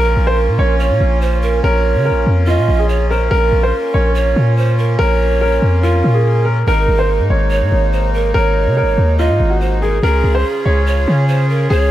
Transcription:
Already playing: A#1 A#3 C#4 F4 A#4
0.16 A#1
0.27 C5
0.48 A#2
0.58 A#1 C#5
0.80 C#5
0.90 A#2
1.00 A#1
1.21 C5
1.42 A#4
1.63 A#1 A#4 C#5
1.95 C#3
2.05 A#4
2.11 A#1
2.26 F2
2.47 F4 D#5
2.58 A#2
2.68 A#1
2.79 G#4
2.89 C#5
3.10 A#4 C5
3.31 A#1 A#4
3.52 A#1
3.63 C5
3.94 A#1 C#5
4.15 C#5
4.36 A#2
4.57 C5
4.78 A#4
4.99 A#1 A#4 C#5
5.41 A#4
5.62 F2
5.83 F4 A#4
6.04 A#2
6.14 G#4
6.45 A#4
6.67 G#1 G#3 D#4 A#4
6.88 G#1
6.99 C5
7.19 G#2
7.30 G#1 C#5
7.51 C#5
7.61 G#2
7.72 G#1
7.93 C5
8.14 A#4
8.34 G#1 A#4 C#5
8.66 C3
8.77 A#4
8.82 G#1
8.98 D#2
9.18 F4 D#5
9.29 G#2
9.40 G#1
9.50 F#4
9.61 C5
9.82 G#4 A#4
10.03 C#2 C#3 C#4 F4 G#4 A#4
10.23 C#2
10.35 C5
10.65 C#2 C#5
10.86 C#5
11.07 C#3
11.28 C5
11.49 A#4
11.70 C#2 G#4 C#5

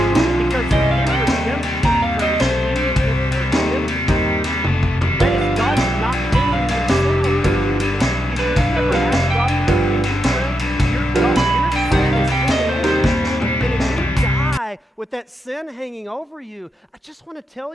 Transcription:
Already playing: G#1 F2 C3 F3 G#3 C4 F4 G#4
0.15 B1 F2 D3 F4, snare, ride
0.50 F2 C3, ride
0.71 C2 C3 E3 G3 G#3 C#4 E4 G#4 D#5, kick, ride
0.91 F5
1.06 C3 D#3 G3 C4 D#4 G4 G5, ride
1.27 D#2 C3 A3, snare, ride
1.63 C3 G3, ride
1.83 D#2 C3 G3 A#5, kick, snare, ride
2.02 F5
2.19 C3 G3 D#5, ride
2.40 B1 C3 A3 C5, snare, ride
2.75 C3 G3, ride
2.96 C2 C3 G3, kick, ride
3.31 C3 G3, ride
3.52 D#2 C3 D#3 G3 A3 C4 D#4 G4, snare, ride
3.88 C3 G3, ride
4.08 D#2 C3 D#3 G3 C4 D#4 G4, kick, snare, ride
4.44 C3 G3, snare, ride
4.64 F1 C3 A3, high tom
4.83 kick
5.01 C3 G3, floor tom
5.20 G1 G2 D3 F3 G3 B3 D4 F4 F5, kick, ride
5.41 F5
5.56 G2 D3 G5, snare, ride
5.76 B1 G2 E3, snare, ride
6.12 G2 D3, ride
6.32 B1 G2 D3 B5, kick, ride
6.53 F5
6.68 G2 D3 F5, snare, ride
6.88 F1 G2 E3 G4, snare, ride
7.24 G2 D3, ride
7.44 G1 G2 D3 F3 G3 B3 D4 F4, kick, ride
7.80 G2 D3, ride
8.00 B1 G2 E3, snare, ride
8.36 G2 D3 B4, snare, ride
8.56 B1 G2 D3 F5, kick, snare, ride
8.76 B4
8.90 G2 D3 F3 G3 B3 D4 F4, snare, ride
8.94 F5
9.12 F1 G2 E3, snare, ride
9.30 G5
9.47 G2 D3, ride
9.67 G1 G2 D3 F3 G3 B3 D4 F4, kick, ride
10.04 G2 D3, snare, ride
10.24 B1 G2 E3, snare, ride
10.59 G2 D3, ride
10.80 B1 G2 D3, kick, snare, ride
11.15 G2 D3 F3 G3 B3 D4 F4, ride
11.36 B1 G2 E3 B5, snare, ride
11.71 G2 D3, ride
11.76 G5
11.91 C2 C3 D#3 G3 C4 D#4 G4 F#5, kick, ride
12.13 F5
12.27 C3 G3, snare, ride
12.32 G5
12.48 D#2 C3 A3 D#5, snare, ride
12.68 C5
12.83 C3 D#3 G3 C4 D#4 G4, snare, ride
12.88 C5
13.04 D#2 C3 G3, kick, snare
13.24 snare
13.40 C3 G3, mid tom
13.61 B1 C3 A3, mid tom
13.80 snare
13.96 C3 G3, floor tom
14.17 C2 C3 G3, kick, closed hi-hat
14.52 C3 G3, snare, closed hi-hat

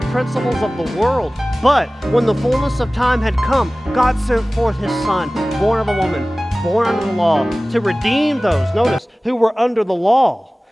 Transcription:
Already playing: E3 A3 D4 G4
0.01 C3, ride
0.35 D3 G3 C4 F4, snare
0.52 F2 G5, hi-hat pedal, ride
0.85 muted upright bass stroke, snare
1.02 E2 A5, ride
1.18 C2
1.35 A1 G5, ride
1.51 D2, hi-hat pedal, ride
2.01 C#2 C#3 G3 C4 D#4, ride
2.19 snare
2.36 snare
2.52 A#1 C6, hi-hat pedal, ride
2.85 kick
3.02 C2 C#6, ride
3.35 C6, kick
3.53 D#2, snare, hi-hat pedal, ride
3.85 D#3 G#3 C#4 F4, kick
4.02 G#1, ride
4.36 snare
4.52 C2, hi-hat pedal, ride
4.85 D#3 G#3 C#4 F4 B5
5.02 D#2 C6, ride
5.19 snare
5.35 D#3 G#3 C#4 F4 A#5, snare
5.51 C#2 G5, hi-hat pedal, ride
5.88 F#5
6.01 F2 D#3 G#3 C#4 F4, ride
6.05 F5
6.38 G#5
6.51 G2, hi-hat pedal, ride
6.55 A#5
6.85 G3 C4 F4 G#4 G5, ride
7.01 G#2 F5, ride
7.34 F3 A#3 D#4 G4
7.51 A#2, hi-hat pedal, ride
7.85 G#5, ride
8.01 A2 G5, ride
8.37 B4
8.50 F#2, hi-hat pedal, ride
8.55 E5
8.85 C#3 F#3 B3 E4 G5, snare, ride

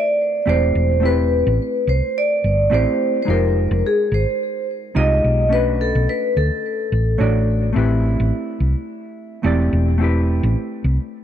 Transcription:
Already playing: A3 C4 E4 G4 B4 D5
0.46 E1 A3 C4 E4 G4 C5 D5
0.75 E1
1.00 A3 C4 E4
1.05 G4 B4
1.47 A1
1.87 C2 C5
2.18 D5
2.44 G1
2.70 A1 A3 C4 E4 G4 D5
2.74 C5
3.23 G#3 C5
3.27 F1 D#4 F4 G4 A#4
3.31 C5
3.71 F1
3.86 G#4
4.12 G#1 C5
4.95 C2 G#3 D#4 F4 G4 D#5
5.24 B1
5.49 A3 C#4 D4 B4
5.53 F#4 B4
5.81 A4
5.95 B1
6.09 B4
6.37 D2 A4
6.92 A1
7.18 A1 A3 D4 F#4 C#5 D5
7.73 A1 A3 C4 E4
7.77 G4 B4
8.20 A1
8.60 C2
9.43 E1 A3 C4 E4 G4 D5
9.73 E1
9.98 A3 C4 E4
10.02 G4 B4
10.43 A1
10.84 C2

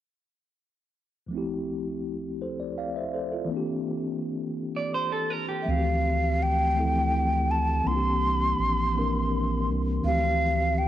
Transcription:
1.27 D2 F3
1.31 A3 C4
1.35 E4 G4
2.42 A4 C5
2.60 D5
2.78 D5 F5
2.96 C5 E5
3.14 A4 C5
3.32 F4 A4
3.45 E3 A#3
3.50 C4 D4
3.56 G4
4.76 D5
4.94 C5
5.12 A4
5.30 A#4
5.49 G4
5.63 F3 A3 E5
5.68 D2 E3 C4 F#4 F5
5.77 G4
6.43 G5
6.74 E3 A3 C4
6.78 F3 E4 A4
7.51 A5
7.84 C2 E3 A#3 C4 C6
7.88 D4 F4
7.96 G4
8.59 A#1
8.93 E3 A#3 C4
8.97 D4 A#4
9.68 C2
10.02 D2 E3 A3 C4 F5
10.07 E3 F3 G4
10.78 G5

